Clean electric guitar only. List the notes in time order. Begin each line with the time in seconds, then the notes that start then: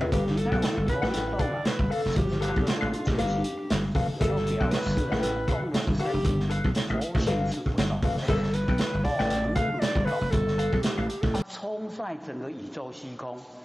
0.01 F4 B4 E5
0.13 A4 B4 F5
0.26 muted clean electric guitar stroke
0.37 muted clean electric guitar stroke
0.51 A4 B4 G5
0.63 muted clean electric guitar stroke
0.77 muted clean electric guitar stroke
1.02 A4 B4 G5
1.28 muted clean electric guitar stroke
1.39 A4 B4 F5
1.53 muted clean electric guitar stroke
1.65 muted clean electric guitar stroke
1.90 A4 B4 F5
2.04 muted clean electric guitar stroke
2.41 A4 B4 F5
2.66 muted clean electric guitar stroke
2.81 A4 B4 F5
2.93 muted clean electric guitar stroke
3.06 muted clean electric guitar stroke
3.18 A4 B4 F5
3.58 muted clean electric guitar stroke
3.84 muted clean electric guitar stroke
3.95 A4 B4 F5
4.09 muted clean electric guitar stroke
4.20 A4 B4 F5
4.35 muted clean electric guitar stroke
4.45 muted clean electric guitar stroke
4.60 A4 B4 G5
4.72 muted clean electric guitar stroke
4.86 muted clean electric guitar stroke
5.12 A4 B4 G5
5.36 muted clean electric guitar stroke
5.47 A4 B4 F5
5.62 muted clean electric guitar stroke
5.73 muted clean electric guitar stroke
5.99 A4 B4 F5
6.50 A4 B4 F5
6.76 muted clean electric guitar stroke
6.90 A4 B4 F5
7.01 muted clean electric guitar stroke
7.16 muted clean electric guitar stroke
7.27 A4 B4 F5
7.53 muted clean electric guitar stroke
7.68 muted clean electric guitar stroke
7.79 muted clean electric guitar stroke
8.04 A4 B4 F5
8.18 muted clean electric guitar stroke
8.28 A4 B4 F5
8.43 muted clean electric guitar stroke
8.54 muted clean electric guitar stroke
8.69 A4 B4 G5
8.80 muted clean electric guitar stroke
8.94 muted clean electric guitar stroke
9.19 A4 B4 G5
9.45 muted clean electric guitar stroke
9.56 A4 B4 F5
9.70 muted clean electric guitar stroke
9.81 muted clean electric guitar stroke
10.06 A4 B4 F5
10.21 muted clean electric guitar stroke
10.58 A4 B4 F5
10.84 muted clean electric guitar stroke
10.98 A4 B4 F5
11.09 muted clean electric guitar stroke
11.23 muted clean electric guitar stroke
11.35 muted clean electric guitar stroke